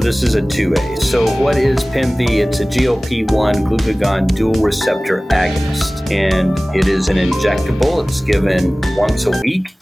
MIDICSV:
0, 0, Header, 1, 4, 480
1, 0, Start_track
1, 0, Key_signature, 1, "major"
1, 0, Tempo, 503778
1, 1214, Time_signature, 4, 2, 24, 8
1, 8976, End_track
2, 0, Start_track
2, 0, Title_t, "Upright piano"
2, 0, Program_c, 0, 0
2, 0, Control_c, 0, 64, 127
2, 0, Note_on_c, 0, 52, 57
2, 0, Note_on_c, 0, 60, 67
2, 0, Note_on_c, 0, 62, 61
2, 0, Note_on_c, 0, 72, 83
2, 0, Note_on_c, 0, 74, 76
2, 246, Note_off_c, 0, 60, 0
2, 257, Note_off_c, 0, 52, 0
2, 257, Note_on_c, 0, 52, 46
2, 261, Note_on_c, 0, 60, 47
2, 266, Note_off_c, 0, 62, 0
2, 266, Note_on_c, 0, 62, 52
2, 472, Note_off_c, 0, 52, 0
2, 474, Note_off_c, 0, 60, 0
2, 477, Note_off_c, 0, 62, 0
2, 735, Note_on_c, 0, 81, 102
2, 749, Note_on_c, 0, 69, 80
2, 776, Note_off_c, 0, 72, 0
2, 971, Note_on_c, 0, 55, 59
2, 972, Note_on_c, 0, 57, 51
2, 980, Note_on_c, 0, 59, 63
2, 988, Control_c, 0, 64, 0
2, 996, Note_off_c, 0, 74, 0
2, 1171, Control_c, 0, 64, 127
2, 1188, Note_off_c, 0, 69, 0
2, 1203, Note_on_c, 0, 79, 95
2, 1221, Note_on_c, 0, 67, 73
2, 1228, Note_off_c, 0, 81, 0
2, 1664, Note_off_c, 0, 67, 0
2, 1686, Note_on_c, 0, 76, 88
2, 1700, Note_on_c, 0, 64, 66
2, 1703, Note_off_c, 0, 79, 0
2, 2136, Note_off_c, 0, 76, 0
2, 2143, Note_off_c, 0, 64, 0
2, 2155, Note_on_c, 0, 74, 83
2, 2172, Note_on_c, 0, 62, 62
2, 2854, Note_off_c, 0, 55, 0
2, 2854, Note_off_c, 0, 57, 0
2, 2858, Note_off_c, 0, 59, 0
2, 3095, Note_off_c, 0, 62, 0
2, 3125, Note_on_c, 0, 79, 88
2, 3127, Note_on_c, 0, 48, 59
2, 3134, Note_on_c, 0, 55, 49
2, 3139, Note_on_c, 0, 59, 59
2, 3140, Note_on_c, 0, 67, 65
2, 3145, Control_c, 0, 64, 0
2, 3153, Note_off_c, 0, 74, 0
2, 3307, Control_c, 0, 64, 127
2, 3814, Note_off_c, 0, 48, 0
2, 3817, Note_off_c, 0, 55, 0
2, 3820, Note_off_c, 0, 59, 0
2, 4090, Note_on_c, 0, 50, 50
2, 4092, Note_on_c, 0, 55, 50
2, 4100, Note_on_c, 0, 59, 56
2, 4104, Control_c, 0, 64, 0
2, 4279, Control_c, 0, 64, 127
2, 4531, Note_off_c, 0, 79, 0
2, 4538, Note_off_c, 0, 67, 0
2, 4583, Note_on_c, 0, 93, 100
2, 4586, Note_on_c, 0, 81, 80
2, 5013, Note_off_c, 0, 50, 0
2, 5014, Note_off_c, 0, 55, 0
2, 5018, Note_off_c, 0, 59, 0
2, 5026, Note_off_c, 0, 81, 0
2, 5038, Note_on_c, 0, 55, 57
2, 5047, Note_on_c, 0, 57, 52
2, 5049, Note_on_c, 0, 91, 95
2, 5056, Note_on_c, 0, 62, 64
2, 5056, Note_on_c, 0, 79, 77
2, 5066, Control_c, 0, 64, 0
2, 5072, Note_off_c, 0, 93, 0
2, 5223, Control_c, 0, 64, 127
2, 5501, Note_off_c, 0, 79, 0
2, 5537, Note_on_c, 0, 88, 95
2, 5538, Note_on_c, 0, 76, 72
2, 5546, Note_off_c, 0, 91, 0
2, 5982, Note_off_c, 0, 76, 0
2, 5982, Note_off_c, 0, 88, 0
2, 6017, Note_on_c, 0, 86, 83
2, 6025, Note_on_c, 0, 74, 72
2, 6688, Note_off_c, 0, 55, 0
2, 6692, Note_off_c, 0, 57, 0
2, 6696, Note_off_c, 0, 62, 0
2, 6730, Note_on_c, 0, 51, 53
2, 6736, Note_on_c, 0, 57, 53
2, 6744, Control_c, 0, 64, 0
2, 6744, Note_on_c, 0, 62, 59
2, 6894, Control_c, 0, 64, 127
2, 6941, Note_off_c, 0, 74, 0
2, 6969, Note_on_c, 0, 84, 94
2, 6984, Note_on_c, 0, 72, 70
2, 7004, Note_off_c, 0, 86, 0
2, 7415, Note_off_c, 0, 51, 0
2, 7419, Note_off_c, 0, 57, 0
2, 7423, Note_off_c, 0, 62, 0
2, 7938, Note_on_c, 0, 51, 50
2, 7942, Note_on_c, 0, 57, 41
2, 7943, Note_on_c, 0, 62, 51
2, 8152, Note_off_c, 0, 51, 0
2, 8154, Note_off_c, 0, 57, 0
2, 8155, Note_off_c, 0, 62, 0
2, 8380, Note_off_c, 0, 72, 0
2, 8411, Note_on_c, 0, 93, 109
2, 8424, Note_on_c, 0, 81, 82
2, 8454, Note_off_c, 0, 84, 0
2, 8650, Note_on_c, 0, 54, 59
2, 8657, Note_on_c, 0, 57, 53
2, 8663, Note_on_c, 0, 59, 63
2, 8667, Control_c, 0, 64, 0
2, 8846, Control_c, 0, 64, 127
2, 8865, Note_off_c, 0, 81, 0
2, 8885, Note_on_c, 0, 91, 109
2, 8895, Note_on_c, 0, 79, 82
2, 8907, Note_off_c, 0, 93, 0
2, 8976, Note_off_c, 0, 54, 0
2, 8976, Note_off_c, 0, 57, 0
2, 8976, Note_off_c, 0, 59, 0
2, 8976, Note_off_c, 0, 79, 0
2, 8976, Note_off_c, 0, 91, 0
2, 8976, End_track
3, 0, Start_track
3, 0, Title_t, "Picked electric bass"
3, 0, Program_c, 1, 34
3, 12, Note_on_c, 1, 36, 92
3, 236, Note_off_c, 1, 36, 0
3, 249, Note_on_c, 1, 36, 89
3, 935, Note_off_c, 1, 36, 0
3, 972, Note_on_c, 1, 35, 98
3, 1535, Note_off_c, 1, 35, 0
3, 1568, Note_on_c, 1, 35, 98
3, 1906, Note_off_c, 1, 35, 0
3, 1928, Note_on_c, 1, 35, 99
3, 2154, Note_off_c, 1, 35, 0
3, 2165, Note_on_c, 1, 35, 96
3, 2853, Note_off_c, 1, 35, 0
3, 3130, Note_on_c, 1, 36, 104
3, 3466, Note_off_c, 1, 36, 0
3, 3490, Note_on_c, 1, 36, 95
3, 3826, Note_off_c, 1, 36, 0
3, 3846, Note_on_c, 1, 36, 104
3, 4093, Note_on_c, 1, 31, 92
3, 4108, Note_off_c, 1, 36, 0
3, 4549, Note_off_c, 1, 31, 0
3, 5055, Note_on_c, 1, 38, 105
3, 5389, Note_off_c, 1, 38, 0
3, 5413, Note_on_c, 1, 38, 97
3, 5748, Note_off_c, 1, 38, 0
3, 5772, Note_on_c, 1, 38, 92
3, 5996, Note_off_c, 1, 38, 0
3, 6012, Note_on_c, 1, 38, 98
3, 6697, Note_off_c, 1, 38, 0
3, 6738, Note_on_c, 1, 36, 99
3, 7297, Note_off_c, 1, 36, 0
3, 7327, Note_on_c, 1, 36, 94
3, 7665, Note_off_c, 1, 36, 0
3, 7684, Note_on_c, 1, 36, 92
3, 7911, Note_off_c, 1, 36, 0
3, 7935, Note_on_c, 1, 36, 100
3, 8618, Note_off_c, 1, 36, 0
3, 8653, Note_on_c, 1, 35, 99
3, 8976, Note_off_c, 1, 35, 0
3, 8976, End_track
4, 0, Start_track
4, 0, Title_t, "Drums"
4, 15, Note_on_c, 9, 42, 65
4, 16, Note_on_c, 9, 43, 60
4, 110, Note_off_c, 9, 42, 0
4, 111, Note_off_c, 9, 43, 0
4, 249, Note_on_c, 9, 42, 92
4, 252, Note_on_c, 9, 36, 119
4, 345, Note_off_c, 9, 42, 0
4, 347, Note_off_c, 9, 36, 0
4, 493, Note_on_c, 9, 43, 66
4, 496, Note_on_c, 9, 42, 68
4, 588, Note_off_c, 9, 43, 0
4, 591, Note_off_c, 9, 42, 0
4, 725, Note_on_c, 9, 38, 104
4, 732, Note_on_c, 9, 42, 82
4, 735, Note_on_c, 9, 36, 116
4, 735, Note_on_c, 9, 39, 95
4, 820, Note_off_c, 9, 38, 0
4, 827, Note_off_c, 9, 42, 0
4, 830, Note_off_c, 9, 36, 0
4, 831, Note_off_c, 9, 39, 0
4, 971, Note_on_c, 9, 43, 68
4, 973, Note_on_c, 9, 36, 105
4, 973, Note_on_c, 9, 49, 70
4, 1066, Note_off_c, 9, 43, 0
4, 1068, Note_off_c, 9, 49, 0
4, 1069, Note_off_c, 9, 36, 0
4, 1209, Note_on_c, 9, 42, 86
4, 1304, Note_off_c, 9, 42, 0
4, 1455, Note_on_c, 9, 43, 62
4, 1456, Note_on_c, 9, 42, 70
4, 1551, Note_off_c, 9, 43, 0
4, 1552, Note_off_c, 9, 42, 0
4, 1692, Note_on_c, 9, 36, 111
4, 1692, Note_on_c, 9, 38, 101
4, 1694, Note_on_c, 9, 42, 91
4, 1703, Note_on_c, 9, 39, 82
4, 1788, Note_off_c, 9, 36, 0
4, 1788, Note_off_c, 9, 38, 0
4, 1789, Note_off_c, 9, 42, 0
4, 1798, Note_off_c, 9, 39, 0
4, 1935, Note_on_c, 9, 42, 71
4, 1935, Note_on_c, 9, 43, 61
4, 2030, Note_off_c, 9, 42, 0
4, 2031, Note_off_c, 9, 43, 0
4, 2166, Note_on_c, 9, 42, 95
4, 2169, Note_on_c, 9, 36, 117
4, 2261, Note_off_c, 9, 42, 0
4, 2265, Note_off_c, 9, 36, 0
4, 2412, Note_on_c, 9, 43, 67
4, 2415, Note_on_c, 9, 42, 69
4, 2507, Note_off_c, 9, 43, 0
4, 2511, Note_off_c, 9, 42, 0
4, 2654, Note_on_c, 9, 38, 115
4, 2655, Note_on_c, 9, 36, 113
4, 2661, Note_on_c, 9, 42, 86
4, 2664, Note_on_c, 9, 39, 84
4, 2749, Note_off_c, 9, 38, 0
4, 2750, Note_off_c, 9, 36, 0
4, 2756, Note_off_c, 9, 42, 0
4, 2759, Note_off_c, 9, 39, 0
4, 2889, Note_on_c, 9, 43, 69
4, 2891, Note_on_c, 9, 42, 78
4, 2984, Note_off_c, 9, 43, 0
4, 2986, Note_off_c, 9, 42, 0
4, 3132, Note_on_c, 9, 42, 92
4, 3133, Note_on_c, 9, 36, 111
4, 3228, Note_off_c, 9, 36, 0
4, 3228, Note_off_c, 9, 42, 0
4, 3372, Note_on_c, 9, 43, 65
4, 3373, Note_on_c, 9, 42, 66
4, 3467, Note_off_c, 9, 43, 0
4, 3468, Note_off_c, 9, 42, 0
4, 3610, Note_on_c, 9, 38, 89
4, 3611, Note_on_c, 9, 42, 88
4, 3613, Note_on_c, 9, 36, 106
4, 3620, Note_on_c, 9, 39, 72
4, 3705, Note_off_c, 9, 38, 0
4, 3706, Note_off_c, 9, 42, 0
4, 3708, Note_off_c, 9, 36, 0
4, 3715, Note_off_c, 9, 39, 0
4, 3852, Note_on_c, 9, 42, 69
4, 3852, Note_on_c, 9, 43, 58
4, 3947, Note_off_c, 9, 42, 0
4, 3947, Note_off_c, 9, 43, 0
4, 4086, Note_on_c, 9, 42, 89
4, 4093, Note_on_c, 9, 36, 118
4, 4182, Note_off_c, 9, 42, 0
4, 4188, Note_off_c, 9, 36, 0
4, 4328, Note_on_c, 9, 43, 69
4, 4332, Note_on_c, 9, 42, 74
4, 4424, Note_off_c, 9, 43, 0
4, 4427, Note_off_c, 9, 42, 0
4, 5057, Note_on_c, 9, 36, 108
4, 5057, Note_on_c, 9, 57, 97
4, 5152, Note_off_c, 9, 36, 0
4, 5152, Note_off_c, 9, 57, 0
4, 5298, Note_on_c, 9, 43, 63
4, 5299, Note_on_c, 9, 42, 66
4, 5393, Note_off_c, 9, 43, 0
4, 5394, Note_off_c, 9, 42, 0
4, 5537, Note_on_c, 9, 36, 116
4, 5540, Note_on_c, 9, 38, 94
4, 5541, Note_on_c, 9, 42, 89
4, 5550, Note_on_c, 9, 39, 78
4, 5632, Note_off_c, 9, 36, 0
4, 5635, Note_off_c, 9, 38, 0
4, 5636, Note_off_c, 9, 42, 0
4, 5645, Note_off_c, 9, 39, 0
4, 5779, Note_on_c, 9, 42, 69
4, 5779, Note_on_c, 9, 43, 64
4, 5874, Note_off_c, 9, 42, 0
4, 5875, Note_off_c, 9, 43, 0
4, 6013, Note_on_c, 9, 42, 97
4, 6015, Note_on_c, 9, 36, 113
4, 6109, Note_off_c, 9, 42, 0
4, 6110, Note_off_c, 9, 36, 0
4, 6259, Note_on_c, 9, 43, 68
4, 6263, Note_on_c, 9, 42, 73
4, 6355, Note_off_c, 9, 43, 0
4, 6358, Note_off_c, 9, 42, 0
4, 6500, Note_on_c, 9, 38, 109
4, 6501, Note_on_c, 9, 36, 113
4, 6507, Note_on_c, 9, 42, 84
4, 6510, Note_on_c, 9, 39, 92
4, 6595, Note_off_c, 9, 38, 0
4, 6596, Note_off_c, 9, 36, 0
4, 6602, Note_off_c, 9, 42, 0
4, 6605, Note_off_c, 9, 39, 0
4, 6739, Note_on_c, 9, 36, 119
4, 6739, Note_on_c, 9, 43, 73
4, 6740, Note_on_c, 9, 49, 76
4, 6834, Note_off_c, 9, 36, 0
4, 6834, Note_off_c, 9, 43, 0
4, 6836, Note_off_c, 9, 49, 0
4, 6982, Note_on_c, 9, 42, 93
4, 7077, Note_off_c, 9, 42, 0
4, 7221, Note_on_c, 9, 43, 68
4, 7222, Note_on_c, 9, 42, 67
4, 7317, Note_off_c, 9, 43, 0
4, 7318, Note_off_c, 9, 42, 0
4, 7456, Note_on_c, 9, 36, 107
4, 7457, Note_on_c, 9, 38, 102
4, 7458, Note_on_c, 9, 42, 98
4, 7467, Note_on_c, 9, 39, 83
4, 7552, Note_off_c, 9, 36, 0
4, 7552, Note_off_c, 9, 38, 0
4, 7553, Note_off_c, 9, 42, 0
4, 7562, Note_off_c, 9, 39, 0
4, 7703, Note_on_c, 9, 42, 66
4, 7703, Note_on_c, 9, 43, 59
4, 7798, Note_off_c, 9, 42, 0
4, 7799, Note_off_c, 9, 43, 0
4, 7935, Note_on_c, 9, 36, 123
4, 7936, Note_on_c, 9, 42, 89
4, 8030, Note_off_c, 9, 36, 0
4, 8032, Note_off_c, 9, 42, 0
4, 8179, Note_on_c, 9, 43, 64
4, 8182, Note_on_c, 9, 42, 73
4, 8274, Note_off_c, 9, 43, 0
4, 8278, Note_off_c, 9, 42, 0
4, 8416, Note_on_c, 9, 38, 112
4, 8420, Note_on_c, 9, 36, 115
4, 8423, Note_on_c, 9, 42, 89
4, 8427, Note_on_c, 9, 39, 96
4, 8512, Note_off_c, 9, 38, 0
4, 8515, Note_off_c, 9, 36, 0
4, 8519, Note_off_c, 9, 42, 0
4, 8522, Note_off_c, 9, 39, 0
4, 8658, Note_on_c, 9, 36, 116
4, 8663, Note_on_c, 9, 43, 69
4, 8665, Note_on_c, 9, 42, 82
4, 8754, Note_off_c, 9, 36, 0
4, 8758, Note_off_c, 9, 43, 0
4, 8760, Note_off_c, 9, 42, 0
4, 8901, Note_on_c, 9, 42, 93
4, 8976, Note_off_c, 9, 42, 0
4, 8976, End_track
0, 0, End_of_file